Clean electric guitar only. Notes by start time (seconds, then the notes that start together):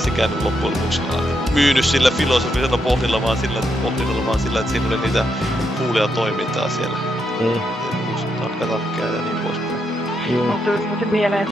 0.03 E3 F#3 B3 E4 G#4
1.11 B3 E4 G#4
1.46 E3 F#3 B3 E4 G#4
2.18 F#3 B3 E4 G#4
2.53 B3 E4 G#4
2.88 C3 G3 E4
3.97 G3 E4
4.32 C3 G3 E4
5.04 C3 G3 E4
5.41 G3 B3 E4
5.77 B2 D#3 F#3 B3 D#4 A4
5.95 muted clean electric guitar stroke
6.30 F#3 B3 D#4 A4
6.47 B2 D#3 F#3 B3 D#4 A4
6.83 F#3 B3 D#4 A4
7.38 F#3 B3 D#4 A4
7.56 F#3 B3 D#4 A4
7.75 muted clean electric guitar stroke
7.92 B2 D#3 F#3 B3 D#4 A4
8.10 F#3 B3 D#4 A4
8.27 F#3 B3 D#4 A4
8.62 E3 G#3 B3 G#4
8.81 muted clean electric guitar stroke
9.14 B3 G#4
9.32 E3 G#3 B3 G#4
9.68 G#3 B3 G#4
10.23 B3 G#4
10.41 G#3 B3 G#4
10.58 muted clean electric guitar stroke
10.75 E3 G#3 B3 G#4
10.94 B3 G#4
11.13 G#3 B3 D#4 G#4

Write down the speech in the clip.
sekään loppujen lopuksi myynyt sillä filosofisella pohdilla, vaan sillä, pohdinnalla, vaan sillä, että siinä oli niitä kuulia toimintaa siellä. Mm. Nahkatakkeja ja niin poispäin. Mm. Mutta mieleen